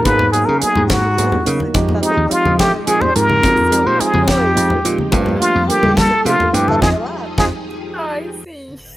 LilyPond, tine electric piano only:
\new Staff \with { instrumentName = "Tine electric piano" } { \time 6/8 \key f \dorian \tempo 4. = 71 <ges bes ces' ees' aes'>8 <ges bes ces' ees' aes'>8 <ges bes ces' ees' aes'>8. r16 <ges bes ces' ees' aes'>8 <ges bes ces' ees' bes'>8 | <f aes c' ees' g'>8 <f aes c' ees' g'>8 <f aes c' ees' g'>8. r16 <f aes c' ees' aes'>8 <f aes c' ees' g'>8~ | <f aes c' ees' g'>16 r16 <f aes c' ees' g'>8 <f aes c' ees' f'>8. r16 <f aes c' ees' f'>8 <f aes c' ees' g'>8 | <f a bes d' g'>8 <f a bes d' g'>8 <f bes d' a' bes'>8. r16 <f a bes d' a'>8 <f a bes d' e'>8 |
<c' ees' f'>8 r8 <c' ees' f'>8 r4. | }